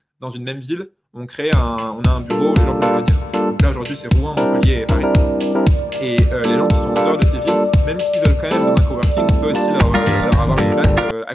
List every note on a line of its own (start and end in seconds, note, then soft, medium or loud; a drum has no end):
1.53 9.79 D5 medium
1.53 kick loud
1.78 open hi-hat medium
2.04 kick loud
2.30 2.53 G3 medium
2.30 2.53 A#3 medium
2.30 2.53 D4 medium
2.30 2.53 F4 medium
2.30 2.54 A4 medium
2.30 open hi-hat medium
2.56 2.79 G3 medium
2.56 2.79 A#3 medium
2.56 2.79 D4 medium
2.56 2.79 F4 medium
2.56 2.80 A4 medium
2.56 kick loud
2.81 2.96 G3 medium
2.81 2.96 A#3 medium
2.81 2.96 D4 medium
2.81 2.97 F4 medium
2.81 2.97 A4 medium
2.81 open hi-hat medium
3.08 kick loud
3.33 3.48 G3 medium
3.33 3.48 A#3 medium
3.33 3.48 D4 medium
3.33 3.48 F4 medium
3.33 3.49 A4 medium
3.33 open hi-hat loud
3.60 kick loud
3.85 open hi-hat medium
4.11 kick loud
4.36 4.59 G3 medium
4.36 4.59 C4 medium
4.36 4.59 D4 medium
4.36 4.59 E4 medium
4.36 4.59 A#4 medium
4.36 open hi-hat loud
4.63 kick loud
4.89 5.00 G3 medium
4.89 5.00 C4 medium
4.89 5.00 D4 medium
4.89 5.00 E4 medium
4.89 5.00 A#4 medium
4.89 kick medium
4.89 open hi-hat medium
5.03 5.51 G3 medium
5.03 5.51 C4 medium
5.03 5.51 D4 medium
5.03 5.52 E4 medium
5.03 5.52 A#4 medium
5.15 kick loud
5.40 open hi-hat loud
5.55 5.65 G3 medium
5.55 5.65 C4 medium
5.55 5.65 D4 medium
5.55 5.65 E4 medium
5.55 5.65 A#4 medium
5.67 kick loud
5.92 open hi-hat loud
6.18 kick loud
6.44 6.67 G3 medium
6.44 6.67 A#3 medium
6.44 6.67 D4 medium
6.44 6.67 F4 medium
6.44 6.68 A4 medium
6.44 open hi-hat loud
6.70 6.93 G3 medium
6.70 6.93 A#3 medium
6.70 6.93 D4 medium
6.70 6.93 F4 medium
6.70 6.94 A4 medium
6.70 kick loud
6.96 7.10 G3 medium
6.96 7.10 A#3 medium
6.96 7.11 D4 medium
6.96 7.11 F4 medium
6.96 7.11 A4 medium
6.96 open hi-hat loud
7.22 kick loud
7.47 7.62 G3 medium
7.47 7.62 A#3 medium
7.47 7.62 D4 medium
7.47 7.62 F4 medium
7.47 7.62 A4 medium
7.47 open hi-hat loud
7.74 kick loud
7.99 open hi-hat loud
8.13 open hi-hat medium
8.25 kick loud
8.51 8.73 G3 medium
8.51 8.73 A3 medium
8.51 8.73 C4 medium
8.51 8.73 E4 medium
8.51 8.73 A4 loud
8.51 open hi-hat loud
8.77 kick loud
9.03 kick medium
9.03 open hi-hat medium
9.17 9.52 G3 medium
9.17 9.52 A3 medium
9.17 9.52 C4 medium
9.17 9.52 E4 medium
9.17 9.52 A4 medium
9.29 kick loud
9.54 10.55 G3 medium
9.54 10.55 A#3 medium
9.54 10.55 D4 medium
9.54 10.56 F4 medium
9.54 10.56 A5 medium
9.54 open hi-hat loud
9.80 9.92 G1 medium
9.80 11.11 D5 medium
9.80 muted clean electric guitar stroke loud
9.80 kick loud
9.94 10.26 F4 medium
9.94 10.26 G4 medium
9.94 10.26 A#4 medium
9.94 high conga medium
10.06 10.18 G2 medium
10.06 open hi-hat medium
10.06 low conga medium
10.20 muted slap bass stroke soft
10.32 10.54 G1 medium
10.32 kick loud
10.47 low conga medium
10.57 10.70 G2 medium
10.57 10.81 G3 medium
10.57 10.81 A#3 medium
10.57 10.81 D4 medium
10.57 10.81 F4 medium
10.57 10.81 A4 medium
10.57 muted clean electric guitar stroke medium
10.57 open hi-hat loud
10.57 high conga medium
10.72 muted clean electric guitar stroke soft
10.83 10.96 G1 medium
10.83 11.07 G3 medium
10.83 11.07 A#3 medium
10.83 11.07 D4 medium
10.83 11.07 F4 medium
10.83 11.07 A4 medium
10.83 kick loud
10.98 11.11 F4 loud
10.98 11.11 G4 medium
10.98 11.11 A#4 loud